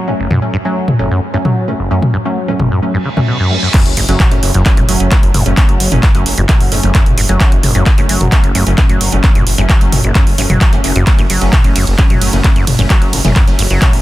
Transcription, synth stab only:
0.08 0.29 F#3 medium
0.08 0.29 A3 medium
0.08 0.29 C#4 loud
0.42 0.55 F#3 medium
0.42 0.55 A3 medium
0.42 0.55 C#4 loud
0.65 0.86 F#3 medium
0.65 0.86 A3 medium
0.65 0.86 C#4 loud
0.99 1.20 F#3 medium
0.99 1.20 A3 medium
0.99 1.20 C#4 loud
1.34 1.55 F#3 medium
1.34 1.55 A3 medium
1.34 1.55 C#4 loud
1.68 1.81 F#3 medium
1.68 1.81 A3 medium
1.68 1.81 C#4 medium
1.91 2.12 F#3 medium
1.91 2.12 A3 medium
1.91 2.12 C#4 loud
2.25 2.38 F#3 medium
2.25 2.38 A3 medium
2.25 2.38 C#4 medium
2.48 2.69 F#3 medium
2.48 2.69 A3 medium
2.48 2.69 C#4 loud
2.83 3.04 F#3 medium
2.83 3.04 A3 medium
2.83 3.04 C#4 loud
3.17 3.38 F#3 medium
3.17 3.38 A3 medium
3.17 3.38 C#4 loud
3.51 3.64 F#3 medium
3.51 3.64 A3 medium
3.51 3.64 C#4 medium
3.74 3.95 F#3 medium
3.74 3.95 A3 medium
3.74 3.95 C#4 loud
4.09 4.22 F#3 medium
4.09 4.22 A3 medium
4.09 4.22 C#4 loud
4.32 4.53 F#3 medium
4.32 4.53 A3 medium
4.32 4.53 C#4 loud
4.66 4.86 F#3 medium
4.66 4.86 A3 medium
4.66 4.86 C#4 loud
4.89 4.98 F#3 medium
4.89 4.98 A3 medium
4.89 4.98 C#4 medium
5.00 5.10 F#3 medium
5.00 5.10 A3 medium
5.00 5.10 C#4 medium
5.12 5.33 F#3 medium
5.12 5.33 A3 medium
5.12 5.33 C#4 medium
5.46 5.56 F#3 medium
5.46 5.56 A3 medium
5.46 5.56 C#4 medium
5.57 5.78 F#3 medium
5.57 5.78 A3 medium
5.57 5.78 C#4 loud
5.92 6.05 F#3 medium
5.92 6.05 A3 medium
5.92 6.05 C#4 loud
6.15 6.36 F#3 medium
6.15 6.36 A3 medium
6.15 6.36 C#4 loud
6.49 6.70 F#3 medium
6.49 6.70 A3 medium
6.49 6.70 C#4 loud
6.72 6.82 F#3 medium
6.72 6.82 A3 medium
6.72 6.82 C#4 medium
6.83 6.93 F#3 medium
6.83 6.93 A3 medium
6.83 6.93 C#4 medium
7.29 7.39 F#3 medium
7.29 7.39 A3 medium
7.29 7.39 C#4 medium
7.41 7.62 F#3 medium
7.41 7.62 A3 medium
7.41 7.62 C#4 loud
7.75 7.88 F#3 medium
7.75 7.88 A3 medium
7.75 7.88 C#4 loud
7.98 8.19 F#3 medium
7.98 8.19 A3 medium
7.98 8.19 C#4 loud
8.32 8.53 F#3 medium
8.32 8.53 A3 medium
8.32 8.53 C#4 loud
8.55 8.65 F#3 medium
8.55 8.65 A3 medium
8.55 8.65 C#4 medium
8.67 8.76 F#3 medium
8.67 8.76 A3 medium
8.67 8.76 C#4 medium
8.78 8.99 F#3 medium
8.78 8.99 C#4 medium
9.12 9.22 F#3 medium
9.12 9.22 A3 medium
9.12 9.22 C#4 medium
9.24 9.45 A3 medium
9.58 9.71 F#3 medium
9.58 9.71 A3 medium
9.58 9.71 C#4 loud
9.81 10.02 F#3 medium
9.81 10.02 A3 medium
9.81 10.02 C#4 loud
10.15 10.36 F#3 medium
10.15 10.36 A3 medium
10.15 10.36 C#4 loud
10.38 10.59 F#3 medium
10.38 10.59 A3 medium
10.38 10.59 C#4 medium
10.73 10.82 F#3 medium
10.73 10.82 A3 medium
10.73 10.82 C#4 loud
10.84 10.97 F#3 medium
10.84 10.97 A3 medium
10.84 10.97 C#4 medium
11.07 11.28 F#3 medium
11.07 11.28 A3 medium
11.07 11.28 C#4 loud
11.41 11.54 F#3 medium
11.41 11.54 A3 medium
11.41 11.54 C#4 loud
11.64 11.85 F#3 medium
11.64 11.85 A3 medium
11.64 11.85 C#4 loud
11.98 12.19 F#3 loud
11.98 12.19 A3 medium
11.98 12.19 C#4 loud
12.21 12.31 F#3 medium
12.21 12.31 A3 medium
12.21 12.31 C#4 medium
12.33 12.43 F#3 medium
12.33 12.43 A3 medium
12.33 12.43 C#4 medium
12.44 12.65 F#3 medium
12.44 12.65 A3 medium
12.44 12.65 C#4 loud
12.79 12.88 F#3 medium
12.79 12.88 A3 medium
12.79 12.88 C#4 medium
12.90 13.11 A3 medium
13.25 13.38 F#3 medium
13.25 13.38 A3 medium
13.25 13.38 C#4 loud
13.48 13.69 F#3 medium
13.48 13.69 A3 medium
13.48 13.69 C#4 loud
13.82 14.01 F#3 medium
13.82 14.01 A3 medium
13.82 14.01 C#4 loud

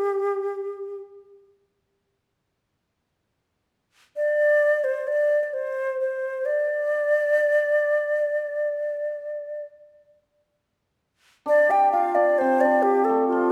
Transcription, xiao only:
0.00 1.00 G4 medium
4.16 4.85 D5 medium
4.84 5.09 C5 medium
5.07 5.43 D5 medium
5.43 5.55 D5 medium
5.53 5.97 C5 medium
6.00 6.47 C5 medium
6.45 9.65 D5 medium
11.48 11.72 D5 medium
11.71 11.91 G5 medium
11.92 12.16 F5 medium
12.15 12.40 D5 medium
12.38 12.62 C5 medium
12.61 12.84 D5 medium
12.82 13.06 G4 medium
13.04 13.27 A4 medium
13.28 13.52 F4 medium

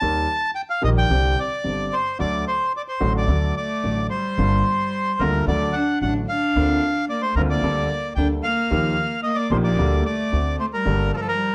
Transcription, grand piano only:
0.01 0.25 D#2 medium
0.01 0.25 D#3 medium
0.01 0.25 G3 soft
0.01 0.25 A#3 soft
0.01 0.25 G4 medium
0.82 1.06 A#1 medium
0.82 1.06 A#2 medium
0.82 1.05 D#3 medium
0.82 1.05 G3 medium
0.82 1.06 A#3 medium
0.82 1.06 G4 medium
1.10 1.34 C2 medium
1.10 1.34 C3 medium
1.10 1.33 D3 medium
1.10 1.33 G3 medium
1.10 1.33 C4 medium
1.10 1.34 G4 medium
1.64 1.87 G1 soft
1.64 1.87 G2 soft
1.64 1.87 D3 soft
1.64 1.87 G3 soft
1.64 1.87 C4 soft
1.64 1.87 G4 soft
2.19 2.42 D2 medium
2.19 2.42 D3 medium
2.19 2.42 F#3 medium
2.19 2.42 A3 soft
2.19 2.42 F#4 medium
3.00 3.24 A1 medium
3.00 3.24 A2 medium
3.00 3.24 D3 medium
3.00 3.24 F#3 medium
3.00 3.23 A3 medium
3.00 3.24 F#4 medium
3.28 3.51 D2 medium
3.28 3.52 D3 medium
3.28 3.51 F#3 soft
3.28 3.51 A3 soft
3.28 3.52 F#4 medium
3.84 4.06 A1 soft
3.84 4.06 A2 soft
3.84 4.06 D3 soft
3.84 4.06 F#3 soft
3.84 4.07 A3 soft
3.84 4.07 F#4 soft
4.38 4.61 G1 medium
4.38 4.61 G2 medium
4.38 4.61 D3 medium
4.38 4.61 G3 soft
4.38 4.61 A#3 soft
4.38 4.61 F4 medium
5.21 5.44 D2 medium
5.21 5.44 D3 medium
5.21 5.43 G3 soft
5.21 5.44 A#3 soft
5.21 5.44 F4 medium
5.48 5.71 D2 medium
5.48 5.71 D3 medium
5.48 5.71 F#3 soft
5.48 5.71 A3 soft
5.48 5.71 F#4 medium
6.02 6.25 A1 soft
6.02 6.25 A2 soft
6.02 6.24 D3 soft
6.02 6.25 F#3 soft
6.02 6.25 A3 soft
6.02 6.25 F#4 soft
6.57 6.79 D2 medium
6.57 6.79 D3 medium
6.57 6.79 A#3 soft
6.57 6.79 C4 soft
6.57 6.79 F4 medium
7.37 7.60 D2 medium
7.37 7.60 D3 medium
7.37 7.60 A#3 soft
7.37 7.60 C4 medium
7.37 7.60 F4 medium
7.63 7.86 D2 medium
7.63 7.86 D3 medium
7.63 7.86 G3 medium
7.63 7.86 A#3 soft
7.63 7.86 D4 medium
7.63 7.86 A4 medium
8.18 8.40 D2 soft
8.18 8.40 D3 soft
8.18 8.40 G3 soft
8.18 8.41 A#3 soft
8.18 8.40 D4 soft
8.18 8.41 A4 soft
8.71 8.94 D#2 medium
8.71 8.94 D#3 medium
8.71 8.94 F3 soft
8.71 8.94 A#3 soft
8.71 8.94 D#4 soft
8.71 8.94 G4 medium
9.51 9.75 A#1 medium
9.51 9.74 A#2 medium
9.51 9.74 F3 medium
9.51 9.74 A#3 medium
9.51 9.74 D#4 medium
9.51 9.75 G4 medium
9.78 10.02 D2 medium
9.78 10.02 D3 medium
9.78 10.02 G3 medium
9.78 10.02 A#3 soft
9.78 10.02 G4 medium
10.32 10.55 D2 soft
10.32 10.55 D3 soft
10.32 10.55 A3 soft
10.32 10.56 C4 soft
10.32 10.56 F#4 soft
10.85 11.09 G1 medium
10.85 11.09 G2 medium
10.85 11.09 D3 medium
10.85 11.09 G3 soft
10.85 11.09 A#3 soft
10.85 11.10 G4 medium

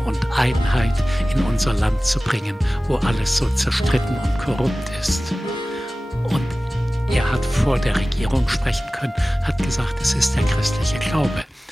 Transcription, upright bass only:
0.00 0.52 A#1 medium
0.55 2.16 F1 loud
2.61 3.39 F1 medium
3.43 3.80 C2 medium
3.84 5.04 G#1 loud
5.08 5.27 D#2 medium
6.12 6.71 A#1 medium
6.72 7.08 A#1 medium
7.12 8.73 F1 loud
9.18 9.97 F1 medium
10.01 10.37 C2 medium
10.41 11.42 G#1 loud

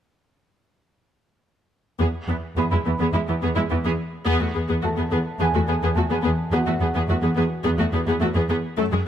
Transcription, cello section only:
2.01 2.06 E2 soft
2.29 2.35 E2 soft
2.57 2.63 E2 soft
2.71 2.77 E2 soft
2.85 2.91 E2 soft
2.99 3.05 E2 medium
3.14 3.19 E2 soft
3.28 3.34 E2 soft
3.42 3.48 E2 medium
3.56 3.62 E2 soft
3.70 3.76 E2 soft
3.85 3.91 E2 medium
4.27 4.40 E2 medium
4.41 4.47 E2 soft
4.55 4.61 E2 soft
4.69 4.75 E2 soft
4.83 4.89 E2 soft
4.98 5.03 E2 soft
5.12 5.18 E2 soft
5.40 5.46 E2 medium
5.54 5.60 E2 soft
5.68 5.74 E2 soft
5.82 5.88 E2 soft
5.96 6.02 E2 soft
6.10 6.16 E2 soft
6.24 6.30 E2 medium
6.52 6.58 E2 medium
6.67 6.72 E2 soft
6.80 6.86 E2 soft
6.94 7.00 E2 soft
7.08 7.14 E2 soft
7.23 7.29 E2 soft
7.37 7.43 E2 medium
7.65 7.71 E2 medium
7.79 7.85 E2 soft
7.93 7.99 E2 soft
8.07 8.13 E2 soft
8.22 8.28 E2 soft
8.36 8.42 E2 soft
8.50 8.56 E2 medium
8.78 8.84 F#2 medium
8.92 8.98 F#2 soft

